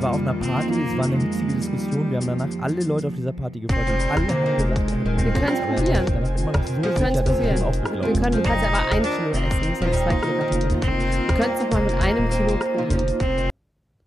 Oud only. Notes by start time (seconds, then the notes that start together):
3.87 F3
3.99 G3
4.29 C3
4.46 D#3
5.06 D#3
5.35 F3
5.47 G3
5.77 C3
5.94 D#3
6.54 D#3
6.83 F3
6.96 G3
7.26 C3
7.43 D#3
8.03 D#3
8.33 F3
8.45 G3
8.75 C3
8.92 D#3
9.51 D#3
9.82 F3
9.93 G3
10.23 C3
10.41 D#3
11.00 D#3
11.30 F3
11.42 G3
11.72 C3
11.90 D#3
12.32 C4
12.49 C4
12.78 C3
12.91 F3
13.21 C3
13.38 D#3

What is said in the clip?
war auf einer Party, es war eine hitzige Diskussion. Wir haben danach alle Leute auf dieser Party gefragt und alle haben gesagt, er hat Unrecht. aber er war probieren. sich danach immer noch so Wir können sicher, es dass ich probieren. ihm auch wir, geglaubt wir können, habe. du kannst ja aber ein Kilo essen. Du musst ja nicht zwei Kilo Kartoffeln essen. Wir können es doch mal mit einem Kilo probieren.